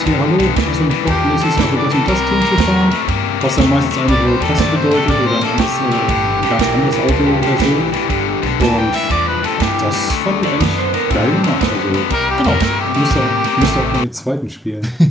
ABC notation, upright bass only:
X:1
M:4/4
L:1/8
Q:"Swing" 1/4=120
K:C
V:1 name="Upright bass" clef=bass
G,,, B,,, D,,2 E,,2 G,,2 | C,,2 E,,2 G,,2 E,,2 | C,, E,, G,,2 A,,2 C,2 | G,,,2 B,,,2 D,,2 B,,,2 |
G,,, B,,, D,,2 E,,2 G,,2 | D,,2 ^F,,2 A,,2 F,,2 | C,, E,, G,,2 A,,2 A,,,2 |]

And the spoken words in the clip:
Hier, hallo, hast du nicht Bock, nächstes Jahr für das und das Team zu fahren? Was dann meistens eine höhere Klasse bedeutet oder ein anderes, äh, ein ganz anderes Auto oder so. Und das fand ich eigentlich geil gemacht. Also Genau. ich müsste, ich müsste auch mal den zweiten spielen.